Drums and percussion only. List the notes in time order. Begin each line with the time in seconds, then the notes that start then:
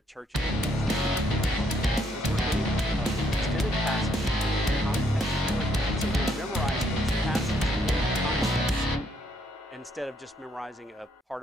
0.36 kick, ride
0.63 ride
0.90 snare, ride
1.17 ride
1.43 kick, ride
1.71 ride
1.84 kick
1.97 snare, ride
2.25 ride
2.39 kick
2.52 kick, ride
2.79 kick, ride
3.06 snare, ride
3.33 kick, ride
3.60 kick, ride
3.87 ride
4.14 snare, ride
4.27 kick
4.41 ride
4.67 kick, ride
4.94 ride
5.21 snare, ride
5.48 ride
5.74 kick, ride
6.01 ride
6.15 kick
6.28 snare, ride
6.55 ride
6.68 kick
6.81 kick, ride
7.08 kick, ride
7.35 snare, ride
7.61 kick, ride
7.88 kick, ride
8.16 ride
8.42 snare
8.56 high tom
8.68 kick, crash